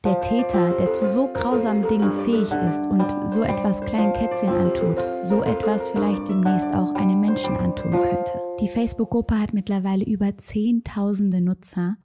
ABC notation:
X:1
M:12/8
L:1/8
Q:3/8=122
K:F
V:1 name="Kora"
z c d2 c3 z B c2 B- | B d e2 d3 z c d2 c- | c c d2 c3 z B c2 B- | B d e2 d3 z c d2 c- |
c z8 z3 | z12 |]
V:2 name="Kora" clef=bass
F,2 z C2 z F2 z F2 z | G,,2 z D,2 z G,2 z G,2 z | F,2 z C2 z F2 z F2 z | G,,2 z D,2 z G,2 z G,2 z |
[F,Ff]12- | [F,Ff]12 |]
V:3 name="Balafon"
z3 F G A c2 c A G A | G G A G4 z4 z | z3 F G A c2 c A A2 | B8- B2 z2 |
F12- | F12 |]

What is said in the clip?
der Täter, der zu so grausamen Dingen fähig ist und so etwas kleinen Kätzchen antut, so etwas vielleicht demnächst auch einem Menschen antun könnte. Die Facebook-Gruppe hat mittlerweile über zehntausende Nutzer